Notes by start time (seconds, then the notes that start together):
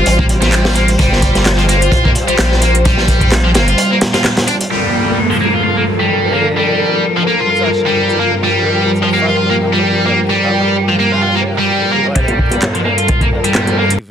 Already playing: G3 F4 G4 C5
0.06 A1 F4, closed hi-hat
0.19 A#3, kick
0.29 closed hi-hat
0.42 G3, snare, closed hi-hat
0.52 clap, closed hi-hat
0.65 snare
0.76 A#3, closed hi-hat
0.88 closed hi-hat
0.99 G1 G3, kick, closed hi-hat
1.13 snare
1.22 kick, closed hi-hat
1.35 snare, closed hi-hat
1.45 snare, clap, closed hi-hat
1.58 F3, closed hi-hat
1.69 A#3, closed hi-hat
1.82 F4, closed hi-hat
1.92 F4, kick, closed hi-hat
2.05 A#3, kick
2.15 closed hi-hat
2.28 A#1 G3, closed hi-hat
2.39 A#1, snare, clap, closed hi-hat
2.52 snare
2.62 A#3, closed hi-hat
2.75 closed hi-hat
2.85 G3, kick, closed hi-hat
2.97 snare
3.08 kick, closed hi-hat
3.21 kick, closed hi-hat
3.31 snare, clap, closed hi-hat
3.44 F3
3.54 G1 A#3, snare, closed hi-hat
3.67 F4, closed hi-hat
3.78 F4, closed hi-hat
3.91 A#3
4.01 snare, closed hi-hat
4.14 F4, snare, closed hi-hat
4.24 snare, clap, closed hi-hat
4.37 snare, closed hi-hat
4.48 D4, closed hi-hat
4.61 closed hi-hat
4.71 G2 F3 G3 A4 A#4, downlifter
5.30 F3
5.41 A#3
5.54 F4
5.64 F4
5.77 A#3
6.00 G3
6.34 A#3
6.57 G3
7.16 F3
7.27 A#3
7.40 F4
7.51 F4
7.63 A#3
7.86 G3
8.20 A#3
8.43 G3 G4
9.03 F3
9.13 A#3
9.26 F4
9.37 F4
9.49 A#3
9.73 G3
10.06 A#3
10.30 G3
10.89 F3
10.99 A#3
11.12 F4
11.22 F4
11.35 A#3
11.59 G3
11.92 A#3
12.15 G2 F3 G3 A4 A#4, kick, closed hi-hat, riser
12.28 snare, closed hi-hat
12.39 kick, closed hi-hat
12.51 snare, closed hi-hat
12.62 snare, clap, closed hi-hat
12.75 F3, closed hi-hat
12.85 A#3, closed hi-hat
12.98 F4, closed hi-hat
13.08 F4, kick, closed hi-hat
13.21 A#3, kick, closed hi-hat
13.33 closed hi-hat
13.44 G3, closed hi-hat
13.55 snare, clap, closed hi-hat
13.67 snare, closed hi-hat
13.78 A#3, closed hi-hat
13.90 closed hi-hat